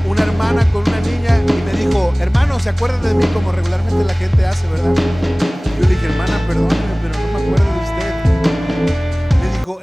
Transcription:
0.00 1.88 F1 medium
0.17 snare loud
0.17 ride medium
0.17 maracas medium
0.41 0.54 F3 medium
0.41 0.55 C4 medium
0.41 0.56 G#4 loud
0.41 snare soft
0.41 maracas medium
0.61 kick medium
0.61 ride medium
0.61 maracas soft
0.85 snare medium
0.85 ride medium
1.04 snare soft
1.04 maracas medium
1.28 1.66 F3 medium
1.28 1.67 C4 medium
1.28 1.68 G#4 medium
1.28 kick medium
1.28 ride medium
1.28 maracas medium
1.47 snare loud
1.47 ride medium
1.47 maracas soft
1.70 1.91 F3 medium
1.70 1.92 C4 medium
1.70 1.93 G#4 medium
1.70 snare soft
1.91 2.31 C2 medium
1.91 ride medium
1.91 maracas medium
2.15 maracas medium
2.34 2.98 F1 medium
2.34 kick loud
2.34 ride medium
2.34 maracas soft
2.59 ride soft
2.77 ride medium
2.77 maracas medium
3.01 5.36 F1 medium
3.01 3.22 F3 medium
3.01 3.23 C4 medium
3.01 3.24 G#4 loud
3.01 maracas soft
3.21 snare loud
3.21 ride medium
3.21 maracas soft
3.64 ride medium
3.64 maracas medium
3.88 4.02 F3 medium
3.88 4.02 C4 medium
3.88 4.03 G#4 loud
3.88 maracas soft
4.08 ride medium
4.08 maracas soft
4.33 kick medium
4.51 ride medium
4.51 maracas medium
4.73 5.79 F3 medium
4.73 5.81 C4 medium
4.73 maracas soft
4.80 5.82 G#4 medium
4.94 snare loud
4.94 ride medium
4.94 maracas soft
5.22 snare soft
5.39 snare medium
5.39 ride medium
5.39 maracas medium
5.64 5.81 G#1 medium
5.64 snare soft
5.64 maracas medium
5.82 8.84 A1 medium
5.82 6.67 A4 loud
5.82 kick loud
5.82 ride medium
5.82 maracas soft
6.10 snare soft
6.27 snare soft
6.27 open hi-hat medium
6.27 maracas medium
6.49 6.70 E3 medium
6.49 6.71 C4 medium
6.49 6.72 A4 medium
6.49 maracas medium
6.69 snare loud
6.69 ride medium
6.69 maracas soft
7.13 7.55 G#4 loud
7.13 ride medium
7.13 maracas medium
7.37 7.50 E3 medium
7.37 7.51 C4 medium
7.37 7.51 A4 loud
7.37 maracas soft
7.57 8.47 E4 loud
7.57 kick loud
7.57 ride medium
7.57 maracas soft
8.00 ride medium
8.00 maracas medium
8.23 8.62 E3 medium
8.23 8.63 C4 medium
8.23 8.63 A4 medium
8.23 kick medium
8.23 maracas medium
8.44 9.35 D4 loud
8.44 snare loud
8.44 ride medium
8.44 maracas soft
8.67 8.88 E3 medium
8.67 8.88 C4 medium
8.67 8.89 A4 medium
8.67 snare soft
8.87 9.27 E1 medium
8.87 ride medium
8.87 maracas medium
9.12 maracas soft
9.31 9.64 A1 medium
9.31 9.64 C4 medium
9.31 kick loud
9.31 ride medium
9.31 maracas soft
9.55 ride soft

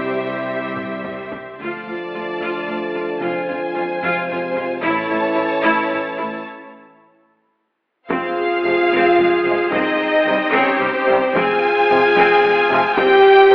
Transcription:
0.00 1.36 C2 medium
0.00 1.28 C3 medium
0.00 1.28 G3 medium
0.00 1.30 G3 soft
0.00 1.60 C4 medium
0.00 1.32 E4 medium
0.00 1.36 G4 soft
0.00 1.60 G4 medium
0.00 1.36 C5 medium
0.00 1.60 C5 medium
0.00 1.30 E5 medium
0.00 1.36 E5 soft
0.00 1.61 E5 medium
0.77 taiko mid medium
1.04 taiko low-mid medium
1.32 taiko low medium
1.59 1.85 D2 soft
1.59 1.68 D2 soft
1.59 3.98 D3 soft
1.59 4.78 F3 soft
1.59 3.18 A3 soft
1.59 1.86 F4 soft
1.59 3.18 A4 soft
1.59 3.17 D5 soft
1.59 3.18 A5 soft
1.59 taiko soft
1.87 1.95 D2 soft
1.87 1.96 F4 soft
2.14 2.24 D2 soft
2.14 2.22 F4 soft
2.41 2.49 D2 soft
2.41 2.66 F4 soft
2.67 2.76 D2 soft
2.67 2.75 F4 soft
2.81 taiko soft
2.95 3.03 D2 soft
2.95 3.03 F4 soft
3.21 3.46 F1 soft
3.21 3.29 F2 soft
3.21 4.82 G#3 medium
3.21 4.83 F4 soft
3.21 3.47 F4 soft
3.21 4.79 C5 soft
3.21 4.82 G#5 soft
3.49 3.57 F2 soft
3.49 3.57 F4 soft
3.75 3.84 F2 soft
3.75 3.83 F4 soft
4.02 4.10 F2 medium
4.02 4.83 C3 soft
4.02 4.28 F4 medium
4.31 4.39 F2 soft
4.31 4.39 F4 soft
4.55 4.65 F2 soft
4.55 4.63 F4 medium
4.80 5.07 A1 medium
4.80 6.41 A2 medium
4.80 4.91 A2 medium
4.80 6.42 E3 medium
4.80 6.41 A3 medium
4.80 6.40 C#4 medium
4.80 5.07 E4 medium
4.80 6.42 A5 medium
4.80 taiko medium
4.84 6.46 C#5 medium
5.09 5.20 A2 medium
5.09 5.17 E4 soft
5.34 5.45 A2 soft
5.34 5.42 E4 soft
5.62 5.72 A2 medium
5.62 5.88 E4 medium
5.90 6.00 A2 medium
5.90 5.98 E4 soft
6.17 6.29 A2 soft
6.17 6.25 E4 medium
8.09 8.18 F1 medium
8.09 8.19 F2 medium
8.09 13.54 C4 medium
8.09 8.36 C4 medium
8.09 9.69 F4 loud
8.09 10.49 G#4 medium
8.09 9.69 G#4 medium
8.09 13.54 C5 medium
8.09 9.68 F5 medium
8.09 9.69 F5 medium
8.09 9.70 F5 medium
8.09 taiko medium
8.64 8.72 F1 soft
8.64 8.74 F2 soft
8.64 8.74 C3 medium
8.64 8.74 F3 soft
8.64 8.74 G#3 medium
8.91 8.99 F1 medium
8.91 9.01 F2 medium
8.91 9.18 C4 medium
9.18 9.26 F1 medium
9.18 9.26 F2 medium
9.18 9.28 G#3 soft
9.18 taiko low-mid soft
9.45 9.53 F1 medium
9.45 9.54 F2 soft
9.45 9.56 C3 medium
9.45 9.54 F3 medium
9.45 9.56 G#3 medium
9.70 9.79 C2 medium
9.70 9.81 C2 medium
9.70 9.98 C4 soft
9.70 10.51 D#4 medium
9.70 11.35 D#4 medium
9.70 10.51 D#5 medium
9.70 10.52 D#5 medium
9.70 11.35 G5 medium
9.70 taiko medium
10.25 10.33 C2 soft
10.25 10.35 C2 soft
10.25 10.37 C3 medium
10.25 10.34 D#3 soft
10.25 10.37 G3 medium
10.51 10.60 C2 medium
10.51 10.62 C2 medium
10.51 10.78 C4 medium
10.51 10.80 C#4 medium
10.51 11.35 G4 medium
10.51 10.80 C#5 medium
10.51 10.81 C#5 medium
10.79 10.87 C2 medium
10.79 10.89 C2 medium
10.79 10.88 G3 medium
10.79 11.35 C4 medium
10.79 11.35 C5 medium
10.79 11.36 C5 medium
10.79 taiko low-mid medium
11.07 11.15 C2 medium
11.07 11.17 C2 medium
11.07 11.17 C3 medium
11.07 11.16 D#3 medium
11.07 11.18 G3 medium
11.35 11.43 F1 medium
11.35 11.43 F2 medium
11.35 11.61 C4 medium
11.35 13.54 F4 medium
11.35 12.98 F4 medium
11.35 12.95 G#4 loud
11.35 12.99 F5 medium
11.35 12.94 G#5 medium
11.35 12.94 G#5 loud
11.35 taiko medium
11.89 11.98 F1 medium
11.89 11.97 F2 medium
11.89 12.00 C3 medium
11.89 11.99 F3 medium
11.89 11.98 F3 medium
12.16 12.24 F1 medium
12.16 12.24 F2 medium
12.16 12.42 C4 medium
12.43 12.51 F1 medium
12.43 12.51 F2 medium
12.43 12.52 G#3 medium
12.43 taiko low-mid medium
12.70 12.78 F1 medium
12.70 12.78 F2 medium
12.70 12.79 C3 medium
12.70 12.80 F3 medium
12.97 13.05 C2 medium
12.97 13.06 C2 medium
12.97 13.22 C4 medium
12.97 13.54 G4 loud
12.97 13.54 G4 medium
12.97 13.54 D#5 medium
12.97 13.54 G5 loud
12.97 taiko loud
13.51 13.54 C2 medium
13.51 13.54 C3 medium
13.51 13.54 D#3 medium

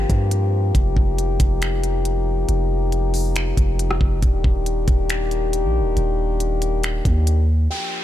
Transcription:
0.00 4.19 F3 medium
0.00 4.19 A#3 medium
0.00 0.71 C4 medium
0.00 4.19 G4 medium
0.10 0.72 G2 loud
0.10 kick medium
0.10 closed hi-hat medium
0.31 closed hi-hat medium
0.75 0.96 F1 loud
0.75 4.19 D#4 medium
0.75 kick loud
0.75 closed hi-hat medium
0.97 1.38 F1 loud
0.97 kick medium
1.19 closed hi-hat medium
1.40 2.45 F1 loud
1.40 kick loud
1.40 closed hi-hat medium
1.62 finger snap loud
1.62 closed hi-hat medium
1.84 closed hi-hat medium
2.05 closed hi-hat medium
2.49 3.53 F1 loud
2.49 closed hi-hat medium
2.92 closed hi-hat medium
3.14 open hi-hat medium
3.36 finger snap loud
3.36 closed hi-hat medium
3.57 3.99 F1 loud
3.57 kick medium
3.57 closed hi-hat medium
3.79 closed hi-hat medium
3.91 cross-stick loud
4.01 4.22 F1 loud
4.01 kick medium
4.22 4.43 D#1 loud
4.22 7.53 D#3 medium
4.22 7.53 A#3 medium
4.22 7.53 D4 medium
4.22 7.53 G4 medium
4.22 kick loud
4.22 closed hi-hat medium
4.44 4.86 D#1 loud
4.44 kick loud
4.66 closed hi-hat medium
4.88 5.66 D#1 loud
4.88 kick loud
4.88 closed hi-hat medium
5.10 finger snap loud
5.10 closed hi-hat medium
5.31 closed hi-hat medium
5.53 closed hi-hat medium
5.64 5.82 A#1 loud
5.80 5.96 D#1 loud
5.97 7.01 D#1 loud
5.97 closed hi-hat medium
6.40 closed hi-hat medium
6.62 closed hi-hat medium
6.84 finger snap loud
6.84 closed hi-hat medium
7.05 7.68 D#2 loud
7.05 kick medium
7.05 closed hi-hat medium
7.27 closed hi-hat medium
7.70 8.04 F3 medium
7.70 8.04 A#3 medium
7.70 8.04 D4 medium
7.70 8.04 G4 medium
7.70 8.04 G5 medium
7.70 downlifter medium

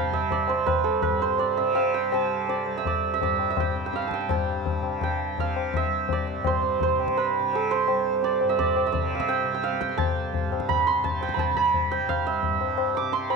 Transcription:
0.00 0.53 C2 medium
0.00 1.07 G2 medium
0.00 1.60 C3 medium
0.00 0.19 F5 medium
0.00 1.82 G5 medium
0.00 1.52 A5 medium
0.00 0.55 B5 medium
0.13 1.57 E5 medium
0.13 tabla ge medium
0.30 1.39 D5 medium
0.30 tabla tin medium
0.30 tabla ge medium
0.48 0.72 C5 medium
0.48 tabla na medium
0.54 2.66 C2 medium
0.66 1.02 B4 medium
0.66 tabla na medium
0.66 tabla ge medium
0.84 3.78 A4 medium
1.02 1.28 B4 medium
1.02 tabla tin medium
1.02 tabla ge medium
1.07 3.18 G2 medium
1.20 3.86 C5 medium
1.20 tabla na medium
1.38 2.49 D5 medium
1.38 tabla na medium
1.57 2.12 C3 medium
1.57 1.81 E5 medium
1.75 2.83 F5 medium
1.75 tabla na medium
1.94 3.60 G5 medium
2.12 3.70 C3 medium
2.12 4.07 A5 medium
2.12 tabla na medium
2.49 2.87 D5 medium
2.49 tabla tin medium
2.66 5.86 C2 medium
2.66 tabla na medium
2.77 3.13 E5 medium
2.85 3.22 D5 medium
2.85 tabla tin medium
2.85 tabla ge medium
3.14 3.50 E5 medium
3.18 4.28 G2 medium
3.18 tabla tin medium
3.18 tabla ge medium
3.23 5.69 D5 medium
3.39 tabla na medium
3.50 4.02 E5 medium
3.57 3.86 G5 medium
3.57 tabla na medium
3.57 tabla ge medium
3.70 4.81 C3 soft
3.76 tabla te medium
3.86 4.13 G5 medium
3.94 5.40 F5 medium
3.94 tabla te medium
4.02 tabla te medium
4.07 4.30 A5 medium
4.07 tabla ke medium
4.14 5.03 G5 medium
4.21 tabla te medium
4.28 6.37 G2 medium
4.28 6.25 A5 medium
4.28 tabla na loud
4.28 tabla ge medium
4.66 tabla tin medium
4.66 tabla ge medium
4.81 5.33 C3 medium
4.81 tabla na soft
5.01 7.10 G5 medium
5.01 tabla na medium
5.01 tabla ge medium
5.33 6.88 C3 medium
5.38 5.83 F5 medium
5.38 tabla tin medium
5.38 tabla ge medium
5.56 tabla na medium
5.74 8.07 E5 medium
5.74 tabla na medium
5.74 tabla ge medium
5.86 7.90 C2 medium
6.09 8.24 D5 medium
6.09 tabla tin medium
6.09 tabla ge medium
6.28 tabla na medium
6.37 8.41 G2 medium
6.44 6.82 C5 medium
6.44 tabla na medium
6.44 tabla ge medium
6.63 tabla te medium
6.81 7.23 C5 medium
6.81 tabla tin medium
6.81 tabla ge medium
6.88 7.39 C3 medium
7.00 tabla na medium
7.08 tabla ke medium
7.17 7.77 B4 medium
7.17 tabla na medium
7.39 8.92 C3 medium
7.53 10.50 A4 medium
7.53 tabla na medium
7.71 10.35 C5 medium
7.88 9.93 C2 medium
7.88 tabla na medium
8.23 8.58 D5 medium
8.23 tabla tin medium
8.41 10.46 G2 medium
8.41 tabla na medium
8.49 8.86 E5 medium
8.59 8.92 D5 medium
8.59 tabla tin medium
8.59 tabla ge medium
8.77 tabla na medium
8.86 9.19 E5 medium
8.92 9.44 C3 medium
8.92 11.38 D5 medium
8.92 tabla tin medium
8.92 tabla ge medium
9.11 9.26 F5 medium
9.11 tabla na medium
9.20 9.69 E5 medium
9.20 tabla ke medium
9.29 9.54 G5 medium
9.29 tabla na medium
9.44 10.97 C3 medium
9.54 9.80 G5 medium
9.63 11.86 F5 medium
9.63 tabla te medium
9.73 tabla te medium
9.81 11.22 G5 medium
9.81 tabla ke medium
9.89 tabla te medium
9.93 11.98 C2 medium
9.98 11.04 A5 loud
9.98 tabla na loud
9.98 tabla ge medium
10.34 tabla tin medium
10.34 tabla ge medium
10.46 12.48 G2 medium
10.52 tabla na medium
10.60 tabla ke medium
10.69 10.93 B5 medium
10.69 tabla na medium
10.69 tabla ge medium
10.87 11.40 C6 medium
10.97 11.48 C3 medium
11.04 11.39 A5 loud
11.04 tabla tin medium
11.04 tabla ge medium
11.21 11.91 G5 medium
11.21 tabla na medium
11.29 tabla ke medium
11.34 11.56 B5 medium
11.34 tabla na medium
11.34 tabla ge medium
11.39 13.33 A5 medium
11.48 13.00 C3 medium
11.55 13.19 B5 loud
11.55 tabla ge medium
11.74 tabla tin medium
11.74 tabla ge medium
11.91 13.36 G5 medium
11.91 tabla na medium
11.98 13.36 C2 medium
12.09 12.33 F5 medium
12.09 tabla na medium
12.09 tabla ge medium
12.27 13.36 E5 medium
12.43 tabla tin medium
12.43 tabla ge medium
12.48 13.36 G2 medium
12.61 tabla na medium
12.78 tabla na medium
12.95 13.36 D6 loud
12.95 tabla na medium
13.00 13.36 C3 medium
13.13 13.36 C6 medium
13.13 tabla te medium
13.30 13.36 B5 medium
13.30 tabla na medium

